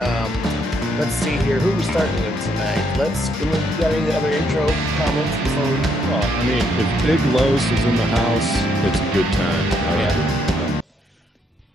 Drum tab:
CC |----------------|----------------|----------------|x---------------|
HH |x-x-x-xxx-x-x-x-|x-x-x-x-x-xxx-xx|x-x-x-xxx-x-----|--x-x-x-x-x-x-x-|
SD |----o-------o---|----o-------o---|----o-------o---|----o-------o---|
FT |----------------|----------------|--------------o-|----------------|
BD |o--o---o------o-|------o-------o-|---o---o--------|o---o---o---o---|

CC |----------------|----------------|----------------|
HH |x-x-x-x-x-x-x-x-|x-x-x-x-x-x-x-x-|x-x-x-x-x-x-x-x-|
SD |----o------oo---|----o------oo---|----o-------o---|
FT |----------------|----------------|----------------|
BD |o---o---o---o---|o---o---o---o---|o---o---o---o---|